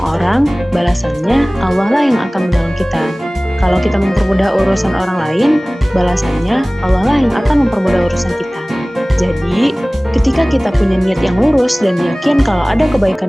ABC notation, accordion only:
X:1
M:4/4
L:1/16
Q:"Swing 16ths" 1/4=73
K:F#
V:1 name="Accordion"
z6 G c3 A d c3 e- | e3 d4 d c2 A2 B3 G | A2 F G A8- A2 z2 | z2 d2 (3c2 B2 A2 (3B2 c2 d2 e2 z2 |]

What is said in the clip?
orang, balasannya Allah lah yang akan menolong kita. Kalau kita mempermudah urusan orang lain, balasannya Allah lah yang akan mempermudah urusan kita. Jadi, ketika kita punya niat yang lurus dan yakin kalau ada kebaikan